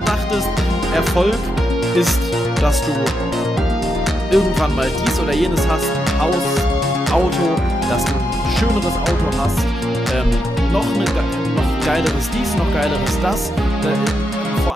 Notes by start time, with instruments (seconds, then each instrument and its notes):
Already playing: grand piano F3 G#3 C4 G4, string section G#3 F5 G5 C6
0.07 analog synth bass F2, synth arpeggio sound G3, lead electric guitar D#5, kick, clap, closed hi-hat
0.20 synth arpeggio sound G#3, closed hi-hat
0.33 analog synth bass F1, synth arpeggio sound C4, open hi-hat
0.45 analog synth bass F1, synth arpeggio sound F4, closed hi-hat
0.57 analog synth bass F2, synth arpeggio sound G3, lead electric guitar A#4, kick, clap, closed hi-hat
0.70 synth arpeggio sound G#3, open hi-hat
0.83 analog synth bass F1, grand piano F3 G#3 C4 G#4, synth arpeggio sound C4, open hi-hat
0.95 analog synth bass F1, grand piano F3 G#3 C4 G4, synth arpeggio sound F4, closed hi-hat
1.07 analog synth bass F2, synth arpeggio sound G3, kick, clap, closed hi-hat
1.20 synth arpeggio sound G#3, closed hi-hat
1.32 analog synth bass F1, synth arpeggio sound C4, open hi-hat
1.45 analog synth bass F1, synth arpeggio sound F4, closed hi-hat
1.57 analog synth bass A#1, grand piano F3 A#3 C#4 A#4, synth arpeggio sound A#3, string section C#4 A#4 A#5, lead electric guitar A#4, kick, closed hi-hat
1.70 synth arpeggio sound C#4, closed hi-hat
1.82 analog synth bass A#2, synth arpeggio sound F4, open hi-hat
1.95 analog synth bass A#2, synth arpeggio sound A#4, closed hi-hat
2.07 analog synth bass A#1, synth arpeggio sound A#3, lead electric guitar A#4, kick, clap, closed hi-hat
2.20 synth arpeggio sound C#4, closed hi-hat
2.32 analog synth bass A#2, synth arpeggio sound F4, open hi-hat
2.45 analog synth bass A#2, synth arpeggio sound A#4, closed hi-hat
2.57 analog synth bass A#1, synth arpeggio sound A#3, lead electric guitar C#5, kick, clap, closed hi-hat
2.70 synth arpeggio sound C#4, closed hi-hat
2.82 analog synth bass A#2, synth arpeggio sound F4, open hi-hat
2.95 analog synth bass A#2, synth arpeggio sound A#4, closed hi-hat
3.07 analog synth bass A#1, grand piano F3 A#3 C#4 C5, synth arpeggio sound A#3, kick, clap, closed hi-hat
3.20 synth arpeggio sound C#4, closed hi-hat
3.32 analog synth bass A#2, synth arpeggio sound F4, lead electric guitar D#5, open hi-hat
3.45 analog synth bass A#2, synth arpeggio sound A#4, closed hi-hat
3.57 analog synth bass D#2, grand piano F3 A#3 D#4 G4, synth arpeggio sound G3, string section G4 D#5 A#5, lead electric guitar F5, kick, closed hi-hat
3.70 synth arpeggio sound A#3, closed hi-hat
3.82 analog synth bass D#1, synth arpeggio sound D#4, open hi-hat
3.95 analog synth bass D#1, synth arpeggio sound F4, closed hi-hat
4.07 analog synth bass D#2, synth arpeggio sound G3, lead electric guitar D#5, kick, clap, closed hi-hat
4.20 synth arpeggio sound A#3, closed hi-hat
4.32 analog synth bass D#1, synth arpeggio sound D#4, open hi-hat
4.45 analog synth bass D#1, synth arpeggio sound F4, closed hi-hat
4.57 analog synth bass D#2, synth arpeggio sound G3, lead electric guitar A#4, kick, clap, closed hi-hat
4.70 synth arpeggio sound A#3, open hi-hat
4.82 analog synth bass D#1, synth arpeggio sound D#4, open hi-hat
4.95 analog synth bass D#1, synth arpeggio sound F4, closed hi-hat
5.07 analog synth bass D#2, grand piano F3 A#3 D#4 A#4, synth arpeggio sound G3, kick, clap, closed hi-hat
5.20 synth arpeggio sound A#3, closed hi-hat
5.32 analog synth bass D#1, synth arpeggio sound D#4, open hi-hat
5.45 analog synth bass D#1, synth arpeggio sound F4, closed hi-hat
5.57 analog synth bass C#2, grand piano F3 G#3 C#4 G#4, synth arpeggio sound G#3, string section G#4 C#5 F5 C#6, lead electric guitar C#5, kick, closed hi-hat
5.70 synth arpeggio sound C#4, closed hi-hat
5.82 analog synth bass C#3, synth arpeggio sound F4, open hi-hat
5.95 analog synth bass C#3, synth arpeggio sound G#4, closed hi-hat
6.07 analog synth bass C#2, synth arpeggio sound G#3, lead electric guitar C#5, kick, clap, closed hi-hat
6.20 synth arpeggio sound C#4, closed hi-hat
6.32 analog synth bass C#3, synth arpeggio sound F4, open hi-hat
6.45 analog synth bass C#3, synth arpeggio sound G#4, closed hi-hat
6.57 analog synth bass C#2, synth arpeggio sound G#3, lead electric guitar F5, kick, clap, closed hi-hat
6.70 synth arpeggio sound C#4, closed hi-hat
6.82 analog synth bass C#3, synth arpeggio sound F4, open hi-hat
6.95 analog synth bass C#3, synth arpeggio sound G#4, closed hi-hat
7.07 analog synth bass C#2, grand piano F3 G#3 C#4 A#4, synth arpeggio sound G#3, kick, clap, closed hi-hat
7.20 synth arpeggio sound C#4, closed hi-hat
7.32 analog synth bass C#3, synth arpeggio sound F4, lead electric guitar G5, open hi-hat
7.45 analog synth bass C#3, synth arpeggio sound G#4, closed hi-hat
7.57 analog synth bass F2, grand piano F3 G3 G#3 C4, string section F3 F5 G#5 C6, synth arpeggio sound G3, kick, closed hi-hat
7.70 synth arpeggio sound G#3, closed hi-hat
7.82 analog synth bass F1, synth arpeggio sound C4, lead electric guitar G#5, open hi-hat
7.95 analog synth bass F1, synth arpeggio sound F4, closed hi-hat
8.07 analog synth bass F2, synth arpeggio sound G3, kick, clap, closed hi-hat
8.20 synth arpeggio sound G#3, closed hi-hat
8.32 analog synth bass F1, synth arpeggio sound C4, open hi-hat
8.45 analog synth bass F1, synth arpeggio sound F4, kick, closed hi-hat
8.57 analog synth bass F2, synth arpeggio sound G3, kick, clap, closed hi-hat
8.70 synth arpeggio sound G#3, open hi-hat
8.82 analog synth bass F1, synth arpeggio sound C4, open hi-hat
8.95 analog synth bass F1, synth arpeggio sound F4, closed hi-hat
9.07 analog synth bass F2, grand piano F3 G#3 C4 G#4, synth arpeggio sound G3, kick, clap, closed hi-hat, high tom
9.20 synth arpeggio sound G#3, closed hi-hat, high tom
9.32 analog synth bass F1, synth arpeggio sound C4, open hi-hat
9.45 analog synth bass F1, synth arpeggio sound F4, closed hi-hat, mid tom
9.57 analog synth bass A#1, grand piano F3 A#3 C#4 A#4, lead electric guitar A#3, string section C#4 A#4 F5 A#5, kick, closed hi-hat
9.70 closed hi-hat
9.82 analog synth bass A#2, closed hi-hat
9.95 analog synth bass A#2, closed hi-hat
10.07 analog synth bass A#1, kick, clap, closed hi-hat
10.20 closed hi-hat
10.32 analog synth bass A#2, lead electric guitar A#3, closed hi-hat
10.45 analog synth bass A#2, closed hi-hat
10.57 analog synth bass A#1, lead electric guitar C#4, kick, closed hi-hat
10.70 closed hi-hat
10.82 analog synth bass A#2, closed hi-hat
10.95 analog synth bass A#2, closed hi-hat
11.07 analog synth bass A#1, grand piano F3 A#3 C#4 C5, lead electric guitar C#4, kick, clap, closed hi-hat
11.20 closed hi-hat
11.32 analog synth bass A#2, closed hi-hat
11.45 analog synth bass A#2, closed hi-hat
11.57 analog synth bass D#2, grand piano F3 A#3 D#4 G4, lead electric guitar C4, string section G4 D#5 A#5, kick, closed hi-hat
11.70 closed hi-hat
11.82 analog synth bass D#1, lead electric guitar C4, clap, closed hi-hat
11.95 analog synth bass D#1, closed hi-hat
12.07 analog synth bass D#2, lead electric guitar A#3, kick, clap, closed hi-hat
12.20 closed hi-hat
12.32 analog synth bass D#1, lead electric guitar G#3, closed hi-hat
12.45 analog synth bass D#1, closed hi-hat
12.57 analog synth bass D#2, lead electric guitar G3, kick, closed hi-hat
12.70 closed hi-hat
12.82 analog synth bass D#1, lead electric guitar G3, closed hi-hat
12.95 analog synth bass D#1, closed hi-hat
13.07 analog synth bass D#2, grand piano F3 A#3 D#4 A#4, kick, clap, closed hi-hat
13.20 closed hi-hat
13.32 analog synth bass D#1, closed hi-hat
13.45 analog synth bass D#1, closed hi-hat
13.57 analog synth bass C#2, grand piano F3 G#3 C#4 G#4, lead electric guitar G#3, string section G#4 C#5 C#6, kick, closed hi-hat
13.70 closed hi-hat
13.82 analog synth bass C#3, closed hi-hat
13.95 analog synth bass C#3, closed hi-hat
14.07 analog synth bass C#2, kick, clap, closed hi-hat
14.20 closed hi-hat
14.32 analog synth bass C#3, lead electric guitar G#3, closed hi-hat
14.45 analog synth bass C#3, closed hi-hat
14.57 analog synth bass C#2, lead electric guitar C#4, kick, closed hi-hat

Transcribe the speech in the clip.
dachtest, Erfolg ist, dass du irgendwann mal dies oder jenes hast, ein Haus, ein Auto, dass du ein schöneres Auto hast, ähm, noch, eine, noch geileres dies, noch geileres das. Da, ähm, ähm vor